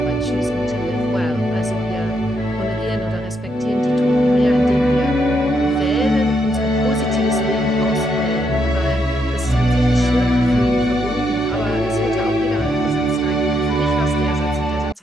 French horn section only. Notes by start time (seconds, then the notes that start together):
Already playing: D4
0.25 B3
1.32 A3
3.45 B3
5.00 C#4
5.50 D4
6.01 A3
9.49 B3
11.01 D4
11.54 E4
11.64 F#4
11.72 E4
11.80 F#4
11.89 E4
11.96 F#4
12.05 E4
12.13 F#4
12.21 E4
12.61 D4